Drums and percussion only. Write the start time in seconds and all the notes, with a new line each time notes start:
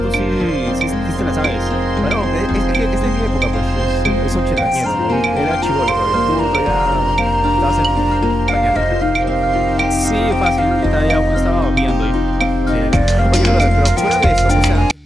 0.14 claves
0.81 claves
1.44 claves
2.11 claves
2.75 claves
3.42 claves
4.05 claves
4.58 claves
5.24 claves
5.88 claves
6.55 claves
7.18 claves
7.85 claves
8.48 claves
9.15 claves
9.79 claves
10.46 claves
11.10 claves
11.77 claves
12.41 claves
12.93 kick, claves, shaker
13.08 closed hi-hat, shaker
13.34 closed hi-hat, shaker
13.45 finger snap, shaker
13.60 closed hi-hat, claves, shaker
13.85 closed hi-hat, shaker
13.98 shaker
14.11 closed hi-hat, shaker
14.22 kick, claves
14.38 closed hi-hat, shaker
14.50 shaker
14.64 finger snap, closed hi-hat, shaker